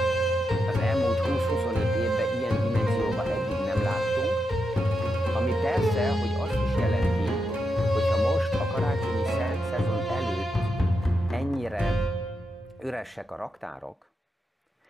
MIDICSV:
0, 0, Header, 1, 6, 480
1, 0, Start_track
1, 0, Key_signature, -4, "minor"
1, 0, Tempo, 502092
1, 1682, Time_signature, 4, 2, 24, 8
1, 13319, End_track
2, 0, Start_track
2, 0, Title_t, "Violin"
2, 0, Program_c, 0, 40
2, 0, Note_on_c, 0, 72, 112
2, 464, Note_on_c, 0, 70, 80
2, 479, Note_off_c, 0, 72, 0
2, 713, Note_on_c, 0, 73, 105
2, 728, Note_off_c, 0, 70, 0
2, 1173, Note_on_c, 0, 72, 86
2, 1187, Note_off_c, 0, 73, 0
2, 1417, Note_on_c, 0, 70, 80
2, 1431, Note_off_c, 0, 72, 0
2, 1669, Note_off_c, 0, 70, 0
2, 1674, Note_on_c, 0, 72, 100
2, 2384, Note_on_c, 0, 73, 78
2, 2398, Note_off_c, 0, 72, 0
2, 2621, Note_on_c, 0, 72, 77
2, 2635, Note_off_c, 0, 73, 0
2, 2737, Note_on_c, 0, 70, 81
2, 2751, Note_off_c, 0, 72, 0
2, 2974, Note_on_c, 0, 72, 78
2, 2989, Note_off_c, 0, 70, 0
2, 3080, Note_off_c, 0, 72, 0
2, 3086, Note_on_c, 0, 72, 76
2, 3320, Note_on_c, 0, 73, 87
2, 3335, Note_off_c, 0, 72, 0
2, 3567, Note_on_c, 0, 72, 99
2, 3581, Note_off_c, 0, 73, 0
2, 4290, Note_on_c, 0, 70, 75
2, 4305, Note_off_c, 0, 72, 0
2, 4522, Note_on_c, 0, 73, 90
2, 4536, Note_off_c, 0, 70, 0
2, 5004, Note_on_c, 0, 72, 81
2, 5019, Note_off_c, 0, 73, 0
2, 5243, Note_off_c, 0, 72, 0
2, 5248, Note_on_c, 0, 70, 82
2, 5484, Note_on_c, 0, 68, 95
2, 5498, Note_off_c, 0, 70, 0
2, 6210, Note_on_c, 0, 72, 73
2, 6224, Note_off_c, 0, 68, 0
2, 6446, Note_on_c, 0, 70, 80
2, 6461, Note_off_c, 0, 72, 0
2, 6933, Note_on_c, 0, 68, 70
2, 6947, Note_off_c, 0, 70, 0
2, 7173, Note_off_c, 0, 68, 0
2, 7178, Note_on_c, 0, 73, 103
2, 8139, Note_on_c, 0, 72, 78
2, 8154, Note_off_c, 0, 73, 0
2, 8370, Note_on_c, 0, 70, 84
2, 8384, Note_off_c, 0, 72, 0
2, 8843, Note_on_c, 0, 76, 63
2, 8857, Note_on_c, 0, 73, 81
2, 8858, Note_off_c, 0, 70, 0
2, 8871, Note_off_c, 0, 76, 0
2, 8986, Note_on_c, 0, 72, 76
2, 9000, Note_off_c, 0, 73, 0
2, 9104, Note_on_c, 0, 65, 82
2, 9118, Note_off_c, 0, 72, 0
2, 10791, Note_off_c, 0, 65, 0
2, 11273, Note_on_c, 0, 65, 74
2, 11499, Note_off_c, 0, 65, 0
2, 13319, End_track
3, 0, Start_track
3, 0, Title_t, "Oud"
3, 0, Program_c, 1, 24
3, 0, Note_on_c, 1, 60, 82
3, 710, Note_off_c, 1, 60, 0
3, 714, Note_on_c, 1, 61, 72
3, 1196, Note_off_c, 1, 61, 0
3, 1200, Note_on_c, 1, 60, 75
3, 1430, Note_on_c, 1, 58, 64
3, 1448, Note_off_c, 1, 60, 0
3, 1679, Note_on_c, 1, 60, 73
3, 1683, Note_off_c, 1, 58, 0
3, 2392, Note_off_c, 1, 60, 0
3, 2396, Note_on_c, 1, 61, 64
3, 2629, Note_off_c, 1, 61, 0
3, 2633, Note_on_c, 1, 60, 68
3, 2753, Note_on_c, 1, 58, 70
3, 2760, Note_off_c, 1, 60, 0
3, 2989, Note_on_c, 1, 60, 65
3, 3004, Note_off_c, 1, 58, 0
3, 3109, Note_off_c, 1, 60, 0
3, 3121, Note_on_c, 1, 60, 65
3, 3343, Note_off_c, 1, 60, 0
3, 3357, Note_on_c, 1, 61, 70
3, 3602, Note_off_c, 1, 61, 0
3, 3606, Note_on_c, 1, 60, 69
3, 3665, Note_off_c, 1, 60, 0
3, 3673, Note_on_c, 1, 58, 55
3, 3736, Note_off_c, 1, 58, 0
3, 3737, Note_on_c, 1, 60, 73
3, 4522, Note_off_c, 1, 60, 0
3, 4564, Note_on_c, 1, 61, 68
3, 4627, Note_off_c, 1, 61, 0
3, 4638, Note_on_c, 1, 61, 51
3, 4683, Note_off_c, 1, 61, 0
3, 4694, Note_on_c, 1, 61, 58
3, 4756, Note_off_c, 1, 61, 0
3, 4767, Note_on_c, 1, 61, 51
3, 4821, Note_off_c, 1, 61, 0
3, 4832, Note_on_c, 1, 61, 63
3, 4904, Note_off_c, 1, 61, 0
3, 4915, Note_on_c, 1, 61, 55
3, 4989, Note_off_c, 1, 61, 0
3, 5030, Note_on_c, 1, 60, 75
3, 5272, Note_on_c, 1, 58, 61
3, 5281, Note_off_c, 1, 60, 0
3, 5512, Note_off_c, 1, 58, 0
3, 5515, Note_on_c, 1, 56, 64
3, 6174, Note_on_c, 1, 61, 56
3, 6196, Note_off_c, 1, 56, 0
3, 6236, Note_off_c, 1, 61, 0
3, 6243, Note_on_c, 1, 60, 73
3, 6482, Note_on_c, 1, 58, 71
3, 6487, Note_off_c, 1, 60, 0
3, 6723, Note_off_c, 1, 58, 0
3, 6735, Note_on_c, 1, 58, 70
3, 6949, Note_off_c, 1, 58, 0
3, 6953, Note_on_c, 1, 56, 69
3, 7178, Note_off_c, 1, 56, 0
3, 7208, Note_on_c, 1, 61, 74
3, 8154, Note_off_c, 1, 61, 0
3, 8158, Note_on_c, 1, 60, 71
3, 8385, Note_on_c, 1, 58, 62
3, 8404, Note_off_c, 1, 60, 0
3, 8633, Note_on_c, 1, 60, 65
3, 8638, Note_off_c, 1, 58, 0
3, 8869, Note_off_c, 1, 60, 0
3, 8873, Note_on_c, 1, 61, 75
3, 9120, Note_on_c, 1, 53, 59
3, 9122, Note_off_c, 1, 61, 0
3, 10761, Note_off_c, 1, 53, 0
3, 11274, Note_on_c, 1, 53, 78
3, 11499, Note_off_c, 1, 53, 0
3, 13319, End_track
4, 0, Start_track
4, 0, Title_t, "Upright bass"
4, 0, Program_c, 2, 32
4, 0, Note_on_c, 2, 41, 92
4, 365, Note_off_c, 2, 41, 0
4, 485, Note_on_c, 2, 41, 93
4, 584, Note_off_c, 2, 41, 0
4, 713, Note_on_c, 2, 41, 88
4, 1521, Note_off_c, 2, 41, 0
4, 1680, Note_on_c, 2, 41, 74
4, 2283, Note_off_c, 2, 41, 0
4, 2405, Note_on_c, 2, 36, 80
4, 2604, Note_off_c, 2, 36, 0
4, 2634, Note_on_c, 2, 41, 75
4, 2838, Note_off_c, 2, 41, 0
4, 2877, Note_on_c, 2, 34, 77
4, 3094, Note_off_c, 2, 34, 0
4, 3115, Note_on_c, 2, 36, 67
4, 3333, Note_off_c, 2, 36, 0
4, 3349, Note_on_c, 2, 40, 70
4, 3570, Note_off_c, 2, 40, 0
4, 3590, Note_on_c, 2, 41, 85
4, 4197, Note_off_c, 2, 41, 0
4, 4318, Note_on_c, 2, 41, 80
4, 4419, Note_off_c, 2, 41, 0
4, 4554, Note_on_c, 2, 41, 97
4, 5359, Note_off_c, 2, 41, 0
4, 5516, Note_on_c, 2, 41, 80
4, 6119, Note_off_c, 2, 41, 0
4, 6231, Note_on_c, 2, 36, 81
4, 6434, Note_off_c, 2, 36, 0
4, 6473, Note_on_c, 2, 41, 87
4, 6675, Note_off_c, 2, 41, 0
4, 6712, Note_on_c, 2, 41, 105
4, 6915, Note_off_c, 2, 41, 0
4, 7439, Note_on_c, 2, 41, 89
4, 8041, Note_off_c, 2, 41, 0
4, 8158, Note_on_c, 2, 41, 78
4, 8257, Note_off_c, 2, 41, 0
4, 8396, Note_on_c, 2, 41, 83
4, 9200, Note_off_c, 2, 41, 0
4, 9360, Note_on_c, 2, 41, 82
4, 9962, Note_off_c, 2, 41, 0
4, 10077, Note_on_c, 2, 36, 72
4, 10278, Note_off_c, 2, 36, 0
4, 10318, Note_on_c, 2, 41, 82
4, 10519, Note_off_c, 2, 41, 0
4, 10563, Note_on_c, 2, 41, 89
4, 10762, Note_off_c, 2, 41, 0
4, 11279, Note_on_c, 2, 29, 78
4, 11502, Note_off_c, 2, 29, 0
4, 13319, End_track
5, 0, Start_track
5, 0, Title_t, "Darbuka"
5, 232, Note_on_c, 9, 62, 29
5, 327, Note_off_c, 9, 62, 0
5, 480, Note_on_c, 9, 64, 85
5, 576, Note_off_c, 9, 64, 0
5, 603, Note_on_c, 9, 62, 26
5, 699, Note_off_c, 9, 62, 0
5, 721, Note_on_c, 9, 64, 87
5, 817, Note_off_c, 9, 64, 0
5, 1194, Note_on_c, 9, 63, 70
5, 1290, Note_off_c, 9, 63, 0
5, 1315, Note_on_c, 9, 62, 27
5, 1410, Note_off_c, 9, 62, 0
5, 1435, Note_on_c, 9, 62, 23
5, 1531, Note_off_c, 9, 62, 0
5, 1670, Note_on_c, 9, 64, 90
5, 1766, Note_off_c, 9, 64, 0
5, 1794, Note_on_c, 9, 62, 24
5, 1889, Note_off_c, 9, 62, 0
5, 1911, Note_on_c, 9, 62, 26
5, 2007, Note_off_c, 9, 62, 0
5, 2154, Note_on_c, 9, 62, 27
5, 2250, Note_off_c, 9, 62, 0
5, 2273, Note_on_c, 9, 62, 23
5, 2369, Note_off_c, 9, 62, 0
5, 2390, Note_on_c, 9, 64, 74
5, 2486, Note_off_c, 9, 64, 0
5, 2509, Note_on_c, 9, 62, 27
5, 2605, Note_off_c, 9, 62, 0
5, 2625, Note_on_c, 9, 64, 85
5, 2720, Note_off_c, 9, 64, 0
5, 2866, Note_on_c, 9, 63, 64
5, 2961, Note_off_c, 9, 63, 0
5, 3105, Note_on_c, 9, 63, 57
5, 3201, Note_off_c, 9, 63, 0
5, 3232, Note_on_c, 9, 62, 24
5, 3327, Note_off_c, 9, 62, 0
5, 3591, Note_on_c, 9, 64, 84
5, 3687, Note_off_c, 9, 64, 0
5, 4073, Note_on_c, 9, 62, 23
5, 4169, Note_off_c, 9, 62, 0
5, 4189, Note_on_c, 9, 62, 21
5, 4285, Note_off_c, 9, 62, 0
5, 4306, Note_on_c, 9, 64, 79
5, 4402, Note_off_c, 9, 64, 0
5, 4427, Note_on_c, 9, 62, 23
5, 4522, Note_off_c, 9, 62, 0
5, 4552, Note_on_c, 9, 64, 85
5, 4648, Note_off_c, 9, 64, 0
5, 4789, Note_on_c, 9, 63, 64
5, 4885, Note_off_c, 9, 63, 0
5, 5029, Note_on_c, 9, 63, 57
5, 5124, Note_off_c, 9, 63, 0
5, 5146, Note_on_c, 9, 62, 21
5, 5242, Note_off_c, 9, 62, 0
5, 5510, Note_on_c, 9, 64, 87
5, 5606, Note_off_c, 9, 64, 0
5, 5992, Note_on_c, 9, 62, 23
5, 6088, Note_off_c, 9, 62, 0
5, 6110, Note_on_c, 9, 62, 24
5, 6205, Note_off_c, 9, 62, 0
5, 6228, Note_on_c, 9, 64, 82
5, 6323, Note_off_c, 9, 64, 0
5, 6347, Note_on_c, 9, 62, 24
5, 6443, Note_off_c, 9, 62, 0
5, 6471, Note_on_c, 9, 64, 92
5, 6567, Note_off_c, 9, 64, 0
5, 6717, Note_on_c, 9, 63, 72
5, 6813, Note_off_c, 9, 63, 0
5, 6963, Note_on_c, 9, 63, 64
5, 7059, Note_off_c, 9, 63, 0
5, 7075, Note_on_c, 9, 62, 23
5, 7171, Note_off_c, 9, 62, 0
5, 7186, Note_on_c, 9, 62, 24
5, 7282, Note_off_c, 9, 62, 0
5, 7423, Note_on_c, 9, 64, 84
5, 7519, Note_off_c, 9, 64, 0
5, 7912, Note_on_c, 9, 62, 23
5, 8007, Note_off_c, 9, 62, 0
5, 8032, Note_on_c, 9, 62, 22
5, 8128, Note_off_c, 9, 62, 0
5, 8146, Note_on_c, 9, 64, 68
5, 8241, Note_off_c, 9, 64, 0
5, 8388, Note_on_c, 9, 64, 91
5, 8483, Note_off_c, 9, 64, 0
5, 8627, Note_on_c, 9, 63, 71
5, 8722, Note_off_c, 9, 63, 0
5, 8871, Note_on_c, 9, 63, 69
5, 8967, Note_off_c, 9, 63, 0
5, 9112, Note_on_c, 9, 62, 26
5, 9208, Note_off_c, 9, 62, 0
5, 9350, Note_on_c, 9, 64, 85
5, 9445, Note_off_c, 9, 64, 0
5, 9834, Note_on_c, 9, 62, 25
5, 9930, Note_off_c, 9, 62, 0
5, 9958, Note_on_c, 9, 62, 23
5, 10053, Note_off_c, 9, 62, 0
5, 10069, Note_on_c, 9, 64, 72
5, 10165, Note_off_c, 9, 64, 0
5, 10189, Note_on_c, 9, 62, 22
5, 10284, Note_off_c, 9, 62, 0
5, 10307, Note_on_c, 9, 64, 78
5, 10403, Note_off_c, 9, 64, 0
5, 10550, Note_on_c, 9, 63, 64
5, 10645, Note_off_c, 9, 63, 0
5, 10792, Note_on_c, 9, 63, 52
5, 10888, Note_off_c, 9, 63, 0
5, 10915, Note_on_c, 9, 62, 58
5, 11011, Note_off_c, 9, 62, 0
5, 11027, Note_on_c, 9, 63, 67
5, 11123, Note_off_c, 9, 63, 0
5, 11143, Note_on_c, 9, 62, 68
5, 11239, Note_off_c, 9, 62, 0
5, 11267, Note_on_c, 9, 64, 74
5, 11363, Note_off_c, 9, 64, 0
5, 13319, End_track
6, 0, Start_track
6, 0, Title_t, "Frame drum"
6, 486, Note_on_c, 9, 64, 81
6, 582, Note_off_c, 9, 64, 0
6, 721, Note_on_c, 9, 64, 78
6, 817, Note_off_c, 9, 64, 0
6, 963, Note_on_c, 9, 64, 57
6, 1059, Note_off_c, 9, 64, 0
6, 1197, Note_on_c, 9, 64, 66
6, 1293, Note_off_c, 9, 64, 0
6, 1676, Note_on_c, 9, 64, 76
6, 1772, Note_off_c, 9, 64, 0
6, 2397, Note_on_c, 9, 64, 78
6, 2493, Note_off_c, 9, 64, 0
6, 2634, Note_on_c, 9, 64, 81
6, 2729, Note_off_c, 9, 64, 0
6, 2880, Note_on_c, 9, 64, 55
6, 2976, Note_off_c, 9, 64, 0
6, 3116, Note_on_c, 9, 64, 59
6, 3211, Note_off_c, 9, 64, 0
6, 3600, Note_on_c, 9, 64, 75
6, 3695, Note_off_c, 9, 64, 0
6, 4551, Note_on_c, 9, 64, 89
6, 4646, Note_off_c, 9, 64, 0
6, 4800, Note_on_c, 9, 64, 61
6, 4895, Note_off_c, 9, 64, 0
6, 5040, Note_on_c, 9, 64, 64
6, 5135, Note_off_c, 9, 64, 0
6, 5520, Note_on_c, 9, 64, 89
6, 5616, Note_off_c, 9, 64, 0
6, 6481, Note_on_c, 9, 64, 80
6, 6577, Note_off_c, 9, 64, 0
6, 6718, Note_on_c, 9, 64, 63
6, 6814, Note_off_c, 9, 64, 0
6, 6958, Note_on_c, 9, 64, 73
6, 7053, Note_off_c, 9, 64, 0
6, 7440, Note_on_c, 9, 64, 72
6, 7536, Note_off_c, 9, 64, 0
6, 8152, Note_on_c, 9, 64, 73
6, 8247, Note_off_c, 9, 64, 0
6, 8394, Note_on_c, 9, 64, 81
6, 8489, Note_off_c, 9, 64, 0
6, 8638, Note_on_c, 9, 64, 56
6, 8734, Note_off_c, 9, 64, 0
6, 8877, Note_on_c, 9, 64, 61
6, 8973, Note_off_c, 9, 64, 0
6, 9357, Note_on_c, 9, 64, 86
6, 9452, Note_off_c, 9, 64, 0
6, 10085, Note_on_c, 9, 64, 83
6, 10181, Note_off_c, 9, 64, 0
6, 10321, Note_on_c, 9, 64, 80
6, 10417, Note_off_c, 9, 64, 0
6, 10566, Note_on_c, 9, 64, 60
6, 10662, Note_off_c, 9, 64, 0
6, 10805, Note_on_c, 9, 64, 68
6, 10901, Note_off_c, 9, 64, 0
6, 11285, Note_on_c, 9, 64, 66
6, 11380, Note_off_c, 9, 64, 0
6, 13319, End_track
0, 0, End_of_file